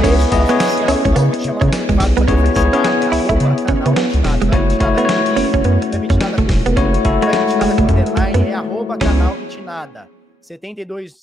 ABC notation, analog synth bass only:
X:1
M:4/4
L:1/16
Q:"Swing 16ths" 1/4=107
K:C#m
V:1 name="Analog synth bass" clef=bass
C,,2 C,, z3 C,, C,, C, z C, C, z C,, B,,, ^B,,, | C,,2 C,, z3 C,, C,, C, z C, C, z C,, E,,, ^E,,, | F,,,2 F,,, z3 F,,, F,,, F,, z F,, F,, z F,,, E,,, ^E,,, | F,,,2 F,,, z3 F,,, F,,, F,, z F,, F,, z4 |
C,,2 z12 z2 |]